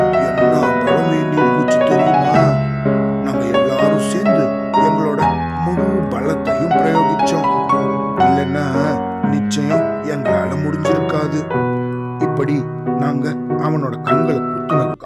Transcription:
0.00 2.31 D#2 medium
0.00 0.37 F#3 soft
0.00 0.38 F#4 soft
0.00 0.15 D#5 medium
0.00 2.06 F#5 medium
0.13 0.40 E5 medium
0.38 0.87 B3 soft
0.38 0.87 F#4 soft
0.38 0.64 D#5 medium
0.63 0.89 B4 medium
0.87 1.37 F#3 soft
0.87 1.37 F#4 medium
0.87 1.40 C#5 medium
1.37 1.87 B3 soft
1.37 1.86 F#4 soft
1.37 1.69 B4 medium
1.68 1.84 D#5 medium
1.81 1.93 C#5 medium
1.90 2.34 F#3 soft
1.90 2.35 F#4 medium
1.90 2.01 D#5 medium
1.99 2.09 E5 medium
2.06 2.17 F#5 medium
2.14 2.26 G#5 medium
2.25 2.37 F#5 medium
2.34 5.20 C#2 medium
2.34 3.56 E5 medium
2.85 3.29 G#3 soft
2.85 3.29 C#4 medium
3.34 3.78 C#4 soft
3.54 3.80 C#5 medium
3.79 4.25 G#3 soft
3.79 4.25 C#4 soft
3.79 4.28 D#5 medium
4.25 4.72 C#4 soft
4.25 4.75 E5 medium
4.74 5.22 G#3 soft
4.74 5.22 C#4 soft
4.74 5.17 A#5 medium
5.19 8.16 E2 medium
5.19 6.48 G#5 medium
5.19 5.26 A#5 medium
5.77 6.22 G#3 soft
5.77 6.22 C#4 soft
6.26 6.70 C#4 soft
6.47 6.73 E5 medium
6.71 7.19 G#3 soft
6.71 7.19 C#4 soft
6.71 6.97 F#5 medium
6.95 7.21 A#5 medium
7.19 7.68 C#4 soft
7.19 7.46 G#5 medium
7.44 7.71 B5 medium
7.69 8.19 G#3 soft
7.69 8.19 C#4 soft
7.69 8.22 C#6 medium
8.17 9.18 F#2 medium
8.17 9.73 F#5 medium
8.74 9.20 A#3 soft
8.74 9.20 C#4 soft
9.23 10.25 G#2 medium
9.70 10.24 G#3 soft
9.70 10.24 E4 soft
9.70 10.26 E5 medium
10.25 11.50 F#2 soft
10.25 10.86 D#5 medium
10.85 11.49 E3 soft
10.85 11.50 F#4 soft
10.85 11.52 C#5 medium
11.50 14.94 B2 soft
11.50 14.09 B4 medium
12.21 12.82 D#3 soft
12.21 12.82 F#4 soft
12.86 13.45 B3 soft
12.86 13.45 F#4 soft
13.50 14.07 D#3 soft
13.50 14.07 F#4 soft
14.07 14.69 B3 soft
14.07 14.69 F#4 soft
14.07 14.68 E5 medium
14.07 14.71 E6 medium
14.70 14.94 D#3 soft
14.70 14.94 F#4 soft
14.70 14.94 D#5 soft
14.70 14.94 D#6 soft

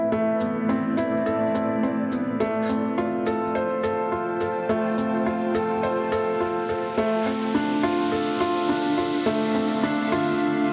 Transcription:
0.00 2.41 A3 medium
0.00 0.40 B3 medium
0.00 0.69 C4 medium
0.00 0.97 E4 medium
0.00 2.40 E4 medium
0.00 1.26 A4 medium
0.00 2.40 B4 medium
0.00 4.20 D5 medium
0.12 0.39 A3 loud
0.40 0.68 B3 medium
0.40 shaker medium
0.69 0.96 C4 medium
0.97 1.14 E4 medium
0.97 shaker medium
1.26 1.43 A4 medium
1.55 1.82 C4 medium
1.55 shaker medium
1.83 2.11 C4 medium
2.12 2.39 B3 medium
2.12 shaker medium
2.40 2.68 A3 loud
2.40 8.21 F4 medium
2.40 riser medium
2.65 8.80 C5 medium
2.65 8.49 A5 medium
2.69 2.96 C4 medium
2.69 shaker medium
2.79 8.04 G5 medium
2.98 3.25 F4 medium
3.26 3.43 A4 medium
3.26 shaker medium
3.55 3.82 C5 medium
3.83 4.11 A4 medium
3.83 shaker medium
4.12 4.39 F4 medium
4.41 4.68 A4 medium
4.41 shaker medium
4.69 4.96 A3 loud
4.98 5.25 C4 medium
4.98 shaker medium
5.26 5.54 F4 medium
5.55 5.71 A4 medium
5.55 shaker medium
5.83 6.11 C5 medium
6.12 6.39 A4 loud
6.12 shaker medium
6.40 6.68 F4 medium
6.69 6.96 A4 medium
6.69 shaker medium
6.97 7.25 A3 loud
6.97 10.73 D4 medium
7.22 10.73 A4 medium
7.22 10.73 E5 medium
7.26 7.53 C4 medium
7.26 shaker medium
7.55 7.82 D4 medium
7.83 8.00 F4 loud
7.83 shaker medium
7.94 10.73 F5 medium
8.12 8.39 A4 medium
8.40 8.68 F4 loud
8.40 shaker medium
8.69 8.96 D4 medium
8.98 9.25 F4 medium
8.98 shaker medium
9.26 9.53 A3 loud
9.55 9.82 C4 medium
9.55 shaker medium
9.83 10.11 D4 loud
10.12 10.28 F4 loud
10.12 shaker medium

